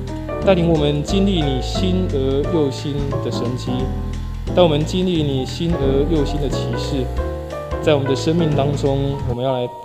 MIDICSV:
0, 0, Header, 1, 5, 480
1, 0, Start_track
1, 0, Tempo, 337458
1, 595, Time_signature, 4, 2, 24, 8
1, 13280, End_track
2, 0, Start_track
2, 0, Title_t, "Grand piano"
2, 0, Program_c, 0, 0
2, 408, Note_on_c, 0, 74, 83
2, 439, Note_on_c, 0, 69, 50
2, 453, Note_on_c, 0, 66, 55
2, 600, Note_on_c, 0, 54, 53
2, 607, Note_on_c, 0, 57, 50
2, 619, Note_on_c, 0, 60, 51
2, 630, Note_on_c, 0, 64, 57
2, 856, Note_off_c, 0, 74, 0
2, 1086, Note_on_c, 0, 72, 58
2, 1101, Note_off_c, 0, 66, 0
2, 1103, Note_off_c, 0, 64, 0
2, 1122, Note_on_c, 0, 66, 47
2, 1125, Note_on_c, 0, 64, 42
2, 1328, Note_off_c, 0, 69, 0
2, 1535, Note_on_c, 0, 74, 66
2, 1547, Note_off_c, 0, 66, 0
2, 1568, Note_on_c, 0, 66, 57
2, 1570, Note_on_c, 0, 69, 53
2, 1574, Note_off_c, 0, 72, 0
2, 1920, Note_off_c, 0, 74, 0
2, 1927, Note_off_c, 0, 54, 0
2, 1931, Note_off_c, 0, 57, 0
2, 1937, Note_off_c, 0, 60, 0
2, 1940, Note_on_c, 0, 77, 62
2, 2003, Note_off_c, 0, 64, 0
2, 2006, Note_on_c, 0, 78, 80
2, 2020, Note_off_c, 0, 69, 0
2, 2025, Note_off_c, 0, 77, 0
2, 2041, Note_on_c, 0, 69, 53
2, 2043, Note_on_c, 0, 72, 54
2, 2464, Note_off_c, 0, 66, 0
2, 2465, Note_off_c, 0, 78, 0
2, 2487, Note_off_c, 0, 69, 0
2, 2487, Note_off_c, 0, 72, 0
2, 2487, Note_on_c, 0, 76, 81
2, 2492, Note_on_c, 0, 54, 52
2, 2504, Note_on_c, 0, 57, 54
2, 2509, Note_on_c, 0, 69, 60
2, 2509, Note_on_c, 0, 72, 51
2, 2522, Note_on_c, 0, 60, 50
2, 2527, Note_on_c, 0, 64, 61
2, 3223, Note_off_c, 0, 76, 0
2, 3415, Note_off_c, 0, 69, 0
2, 3415, Note_off_c, 0, 72, 0
2, 3479, Note_on_c, 0, 74, 77
2, 3503, Note_on_c, 0, 66, 52
2, 3504, Note_on_c, 0, 69, 51
2, 3834, Note_off_c, 0, 54, 0
2, 3840, Note_off_c, 0, 57, 0
2, 3849, Note_off_c, 0, 60, 0
2, 3851, Note_off_c, 0, 64, 0
2, 4200, Note_off_c, 0, 74, 0
2, 4392, Note_off_c, 0, 66, 0
2, 4393, Note_off_c, 0, 69, 0
2, 4440, Note_on_c, 0, 73, 67
2, 4453, Note_on_c, 0, 64, 46
2, 4456, Note_on_c, 0, 67, 50
2, 4724, Note_on_c, 0, 55, 64
2, 4732, Note_off_c, 0, 64, 0
2, 4734, Note_on_c, 0, 59, 50
2, 4742, Note_on_c, 0, 61, 59
2, 4754, Note_on_c, 0, 64, 65
2, 4893, Note_off_c, 0, 55, 0
2, 4898, Note_off_c, 0, 59, 0
2, 4902, Note_off_c, 0, 61, 0
2, 4908, Note_off_c, 0, 64, 0
2, 5215, Note_on_c, 0, 55, 55
2, 5225, Note_on_c, 0, 59, 49
2, 5237, Note_on_c, 0, 61, 51
2, 5245, Note_on_c, 0, 78, 58
2, 5821, Note_off_c, 0, 73, 0
2, 5829, Note_off_c, 0, 67, 0
2, 5840, Note_off_c, 0, 55, 0
2, 5845, Note_off_c, 0, 59, 0
2, 5851, Note_off_c, 0, 61, 0
2, 5855, Note_off_c, 0, 78, 0
2, 6360, Note_on_c, 0, 55, 48
2, 6368, Note_on_c, 0, 59, 41
2, 6371, Note_on_c, 0, 61, 46
2, 6391, Note_on_c, 0, 64, 56
2, 7688, Note_off_c, 0, 55, 0
2, 7692, Note_off_c, 0, 59, 0
2, 7694, Note_off_c, 0, 61, 0
2, 7704, Note_off_c, 0, 64, 0
2, 8134, Note_on_c, 0, 68, 60
2, 8141, Note_on_c, 0, 66, 57
2, 8151, Note_on_c, 0, 73, 75
2, 8280, Note_on_c, 0, 54, 57
2, 8294, Note_on_c, 0, 56, 47
2, 8294, Note_on_c, 0, 59, 48
2, 8314, Note_on_c, 0, 62, 62
2, 8570, Note_off_c, 0, 73, 0
2, 8770, Note_off_c, 0, 68, 0
2, 8773, Note_off_c, 0, 62, 0
2, 8792, Note_on_c, 0, 68, 49
2, 8794, Note_on_c, 0, 62, 49
2, 8801, Note_on_c, 0, 71, 65
2, 8996, Note_off_c, 0, 54, 0
2, 9003, Note_off_c, 0, 56, 0
2, 9003, Note_off_c, 0, 59, 0
2, 9020, Note_off_c, 0, 66, 0
2, 9227, Note_off_c, 0, 71, 0
2, 9248, Note_on_c, 0, 54, 50
2, 9255, Note_on_c, 0, 56, 44
2, 9256, Note_off_c, 0, 68, 0
2, 9260, Note_on_c, 0, 59, 46
2, 9275, Note_on_c, 0, 64, 55
2, 9277, Note_on_c, 0, 68, 56
2, 9284, Note_on_c, 0, 73, 77
2, 9294, Note_on_c, 0, 66, 55
2, 9509, Note_off_c, 0, 54, 0
2, 9513, Note_off_c, 0, 56, 0
2, 9516, Note_off_c, 0, 59, 0
2, 9523, Note_off_c, 0, 64, 0
2, 9542, Note_off_c, 0, 68, 0
2, 9546, Note_off_c, 0, 62, 0
2, 9563, Note_on_c, 0, 68, 53
2, 9565, Note_off_c, 0, 73, 0
2, 9567, Note_on_c, 0, 62, 52
2, 9574, Note_on_c, 0, 71, 87
2, 10001, Note_off_c, 0, 71, 0
2, 10166, Note_off_c, 0, 68, 0
2, 10168, Note_off_c, 0, 62, 0
2, 10168, Note_off_c, 0, 66, 0
2, 10213, Note_on_c, 0, 72, 80
2, 10231, Note_on_c, 0, 64, 56
2, 10233, Note_on_c, 0, 66, 57
2, 10652, Note_off_c, 0, 72, 0
2, 10700, Note_on_c, 0, 74, 77
2, 10965, Note_off_c, 0, 74, 0
2, 10970, Note_off_c, 0, 64, 0
2, 10980, Note_off_c, 0, 66, 0
2, 10981, Note_on_c, 0, 72, 83
2, 10991, Note_on_c, 0, 64, 60
2, 11001, Note_on_c, 0, 66, 61
2, 11459, Note_off_c, 0, 64, 0
2, 11463, Note_on_c, 0, 71, 90
2, 11465, Note_off_c, 0, 66, 0
2, 11472, Note_off_c, 0, 72, 0
2, 11480, Note_on_c, 0, 64, 54
2, 11486, Note_on_c, 0, 66, 53
2, 11905, Note_off_c, 0, 71, 0
2, 11914, Note_on_c, 0, 55, 52
2, 11920, Note_on_c, 0, 59, 54
2, 11921, Note_off_c, 0, 64, 0
2, 11927, Note_on_c, 0, 61, 51
2, 11942, Note_on_c, 0, 64, 60
2, 11946, Note_on_c, 0, 69, 87
2, 11952, Note_off_c, 0, 61, 0
2, 11973, Note_on_c, 0, 61, 50
2, 12088, Note_off_c, 0, 66, 0
2, 12098, Note_off_c, 0, 55, 0
2, 12111, Note_off_c, 0, 61, 0
2, 12114, Note_off_c, 0, 59, 0
2, 12119, Note_on_c, 0, 55, 61
2, 12121, Note_off_c, 0, 64, 0
2, 12132, Note_on_c, 0, 61, 57
2, 12135, Note_on_c, 0, 59, 51
2, 12142, Note_on_c, 0, 64, 67
2, 12385, Note_off_c, 0, 55, 0
2, 12392, Note_off_c, 0, 61, 0
2, 12393, Note_off_c, 0, 59, 0
2, 12396, Note_off_c, 0, 64, 0
2, 13280, Note_off_c, 0, 69, 0
2, 13280, End_track
3, 0, Start_track
3, 0, Title_t, "Upright bass"
3, 0, Program_c, 1, 32
3, 0, Note_on_c, 1, 28, 74
3, 538, Note_off_c, 1, 28, 0
3, 576, Note_on_c, 1, 38, 71
3, 1031, Note_off_c, 1, 38, 0
3, 1059, Note_on_c, 1, 37, 65
3, 1513, Note_off_c, 1, 37, 0
3, 1547, Note_on_c, 1, 33, 73
3, 2463, Note_off_c, 1, 33, 0
3, 2482, Note_on_c, 1, 30, 73
3, 3409, Note_off_c, 1, 30, 0
3, 3457, Note_on_c, 1, 33, 73
3, 4188, Note_off_c, 1, 33, 0
3, 4225, Note_on_c, 1, 31, 60
3, 4400, Note_off_c, 1, 31, 0
3, 4408, Note_on_c, 1, 33, 79
3, 5333, Note_off_c, 1, 33, 0
3, 5389, Note_on_c, 1, 28, 80
3, 6304, Note_off_c, 1, 28, 0
3, 6351, Note_on_c, 1, 33, 81
3, 7076, Note_off_c, 1, 33, 0
3, 7316, Note_on_c, 1, 28, 71
3, 8039, Note_off_c, 1, 28, 0
3, 8088, Note_on_c, 1, 35, 55
3, 8261, Note_off_c, 1, 35, 0
3, 8271, Note_on_c, 1, 28, 76
3, 9185, Note_off_c, 1, 28, 0
3, 9236, Note_on_c, 1, 35, 70
3, 10148, Note_off_c, 1, 35, 0
3, 10194, Note_on_c, 1, 38, 73
3, 11107, Note_off_c, 1, 38, 0
3, 11139, Note_on_c, 1, 33, 73
3, 12060, Note_off_c, 1, 33, 0
3, 12112, Note_on_c, 1, 33, 80
3, 12837, Note_off_c, 1, 33, 0
3, 12892, Note_on_c, 1, 32, 60
3, 13048, Note_off_c, 1, 32, 0
3, 13056, Note_on_c, 1, 28, 83
3, 13280, Note_off_c, 1, 28, 0
3, 13280, End_track
4, 0, Start_track
4, 0, Title_t, "Muted upright bass strokes"
4, 7141, Note_on_c, 9, 29, 31
4, 7284, Note_off_c, 9, 29, 0
4, 13280, End_track
5, 0, Start_track
5, 0, Title_t, "Drums"
5, 103, Note_on_c, 9, 44, 57
5, 103, Note_on_c, 9, 51, 58
5, 245, Note_off_c, 9, 44, 0
5, 245, Note_off_c, 9, 51, 0
5, 595, Note_on_c, 9, 51, 46
5, 737, Note_off_c, 9, 51, 0
5, 1064, Note_on_c, 9, 44, 49
5, 1064, Note_on_c, 9, 51, 53
5, 1206, Note_off_c, 9, 44, 0
5, 1206, Note_off_c, 9, 51, 0
5, 1549, Note_on_c, 9, 51, 49
5, 1691, Note_off_c, 9, 51, 0
5, 2009, Note_on_c, 9, 44, 52
5, 2009, Note_on_c, 9, 51, 58
5, 2152, Note_off_c, 9, 44, 0
5, 2152, Note_off_c, 9, 51, 0
5, 2497, Note_on_c, 9, 51, 50
5, 2639, Note_off_c, 9, 51, 0
5, 2976, Note_on_c, 9, 44, 46
5, 2976, Note_on_c, 9, 51, 53
5, 3118, Note_off_c, 9, 44, 0
5, 3118, Note_off_c, 9, 51, 0
5, 3282, Note_on_c, 9, 51, 40
5, 3424, Note_off_c, 9, 51, 0
5, 3465, Note_on_c, 9, 51, 53
5, 3607, Note_off_c, 9, 51, 0
5, 3953, Note_on_c, 9, 44, 52
5, 3953, Note_on_c, 9, 51, 60
5, 4095, Note_off_c, 9, 44, 0
5, 4095, Note_off_c, 9, 51, 0
5, 4240, Note_on_c, 9, 51, 37
5, 4241, Note_on_c, 9, 38, 39
5, 4382, Note_off_c, 9, 51, 0
5, 4383, Note_off_c, 9, 38, 0
5, 4420, Note_on_c, 9, 51, 47
5, 4562, Note_off_c, 9, 51, 0
5, 4905, Note_on_c, 9, 44, 43
5, 4905, Note_on_c, 9, 51, 56
5, 5048, Note_off_c, 9, 44, 0
5, 5048, Note_off_c, 9, 51, 0
5, 5211, Note_on_c, 9, 51, 35
5, 5353, Note_off_c, 9, 51, 0
5, 5393, Note_on_c, 9, 51, 51
5, 5536, Note_off_c, 9, 51, 0
5, 5875, Note_on_c, 9, 44, 46
5, 5875, Note_on_c, 9, 51, 56
5, 6017, Note_off_c, 9, 44, 0
5, 6017, Note_off_c, 9, 51, 0
5, 6176, Note_on_c, 9, 51, 36
5, 6318, Note_off_c, 9, 51, 0
5, 6357, Note_on_c, 9, 51, 56
5, 6500, Note_off_c, 9, 51, 0
5, 6833, Note_on_c, 9, 44, 41
5, 6833, Note_on_c, 9, 51, 53
5, 6976, Note_off_c, 9, 44, 0
5, 6976, Note_off_c, 9, 51, 0
5, 7137, Note_on_c, 9, 51, 39
5, 7279, Note_off_c, 9, 51, 0
5, 7324, Note_on_c, 9, 51, 46
5, 7466, Note_off_c, 9, 51, 0
5, 7799, Note_on_c, 9, 44, 43
5, 7799, Note_on_c, 9, 51, 57
5, 7941, Note_off_c, 9, 44, 0
5, 7941, Note_off_c, 9, 51, 0
5, 8097, Note_on_c, 9, 36, 68
5, 8097, Note_on_c, 9, 51, 66
5, 8239, Note_off_c, 9, 36, 0
5, 8239, Note_off_c, 9, 51, 0
5, 8751, Note_on_c, 9, 44, 49
5, 8751, Note_on_c, 9, 51, 51
5, 8894, Note_off_c, 9, 44, 0
5, 8894, Note_off_c, 9, 51, 0
5, 9065, Note_on_c, 9, 51, 37
5, 9207, Note_off_c, 9, 51, 0
5, 9243, Note_on_c, 9, 51, 47
5, 9385, Note_off_c, 9, 51, 0
5, 9717, Note_on_c, 9, 44, 59
5, 9717, Note_on_c, 9, 51, 58
5, 9859, Note_off_c, 9, 44, 0
5, 9859, Note_off_c, 9, 51, 0
5, 10191, Note_on_c, 9, 51, 51
5, 10334, Note_off_c, 9, 51, 0
5, 10669, Note_on_c, 9, 44, 47
5, 10669, Note_on_c, 9, 51, 56
5, 10811, Note_off_c, 9, 44, 0
5, 10811, Note_off_c, 9, 51, 0
5, 10967, Note_on_c, 9, 51, 62
5, 10974, Note_on_c, 9, 36, 69
5, 11109, Note_off_c, 9, 51, 0
5, 11116, Note_off_c, 9, 36, 0
5, 11638, Note_on_c, 9, 44, 59
5, 11638, Note_on_c, 9, 51, 55
5, 11780, Note_off_c, 9, 44, 0
5, 11780, Note_off_c, 9, 51, 0
5, 11929, Note_on_c, 9, 51, 43
5, 12071, Note_off_c, 9, 51, 0
5, 12111, Note_on_c, 9, 51, 57
5, 12254, Note_off_c, 9, 51, 0
5, 12410, Note_on_c, 9, 38, 32
5, 12552, Note_off_c, 9, 38, 0
5, 12595, Note_on_c, 9, 44, 42
5, 12595, Note_on_c, 9, 51, 51
5, 12737, Note_off_c, 9, 44, 0
5, 12737, Note_off_c, 9, 51, 0
5, 13071, Note_on_c, 9, 51, 47
5, 13213, Note_off_c, 9, 51, 0
5, 13280, End_track
0, 0, End_of_file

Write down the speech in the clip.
带领我们经历你新而又新的神迹，当我们经历你新而又新的启示，在我们的生命当中，我们要来